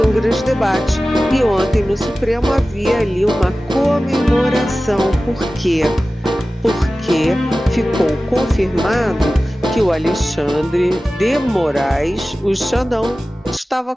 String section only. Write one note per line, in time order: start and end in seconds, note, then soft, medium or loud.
0.04 0.29 D#3 medium
0.04 0.30 G3 medium
0.04 0.30 A#3 medium
0.30 0.84 D#3 medium
0.30 0.85 G3 medium
0.30 0.89 C4 loud
0.89 1.70 G3 medium
0.89 1.56 A#3 medium
0.89 1.31 D#4 loud
1.30 1.58 C4 loud
1.57 2.39 D3 medium
1.57 2.39 F3 medium
1.57 2.15 A#3 medium
3.43 3.69 D3 medium
3.43 4.24 F3 medium
3.43 3.56 A3 medium
3.70 4.24 D3 medium
3.70 4.24 G3 medium
3.70 4.10 A#3 medium
4.12 4.93 F#3 medium
4.12 4.93 A3 medium
4.12 4.70 D4 loud
4.69 4.97 C4 loud
4.96 5.78 D3 medium
4.96 5.78 F3 medium
4.96 5.54 A#3 medium
6.81 7.52 E3 medium
6.81 7.07 A3 loud
7.08 7.24 A#3 loud
7.23 7.52 C4 loud
7.51 8.33 E3 medium
7.51 8.33 G3 medium
7.51 8.31 A#3 loud
8.32 8.48 A#3 loud
8.47 9.74 C3 medium
8.47 9.73 D#3 medium
8.47 9.76 A3 loud
10.20 10.47 D4 medium
10.20 10.47 F4 medium
10.20 10.46 A4 medium
10.48 11.29 D4 medium
10.48 11.04 F4 medium
10.48 11.06 A#4 medium
11.05 11.87 F4 medium
11.05 11.76 A4 medium
11.05 11.33 D5 medium
11.34 11.49 C5 medium
11.48 11.75 A#4 medium
11.76 12.57 C4 medium
11.76 12.58 D#4 medium
11.76 12.34 A4 medium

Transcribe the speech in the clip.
um grande debate. E ontem no Supremo havia ali uma comemoração. Por quê? Porque ficou confirmado que o Alexandre de Moraes, o Xandão, estava